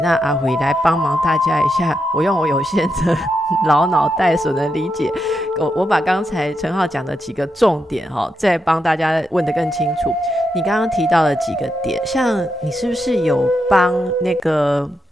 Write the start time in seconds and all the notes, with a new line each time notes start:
Already playing: E5
0.47 B5
0.93 E5 C6
1.92 B5
3.21 A5
3.88 A5
4.17 A4
9.33 F5
10.30 E5
10.71 F5
11.34 E5
11.59 C5
12.63 C5
12.71 B4